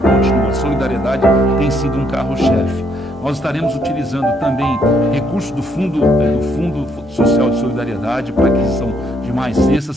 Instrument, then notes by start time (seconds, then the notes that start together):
grand piano
0.04 C2 C3 F4 A4 C5 F5
1.22 C2 C3 G4 A#4 C5 E5
2.40 F1 F2 F4 G4 A4
2.44 E5
3.62 A4 E5
3.82 C5 F5
4.22 D5 G5
4.42 E5 A5
4.62 G5 C6
4.81 A#1 A#2 D4 A4 A#4 C5
6.00 D2 D3 D4 F#4 A4 C5
7.18 A#1 A#2 D4 F4 G4 A#4
8.36 C2 C3 D4 E4 A#4 C5
8.44 F4
9.55 C2 C3 C4 F4 A4 C5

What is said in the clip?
continua. A solidariedade tem sido um carro-chefe. Nós estaremos utilizando também recursos do Fundo, eh, do Fundo Social de Solidariedade para aquisição de mais cestas.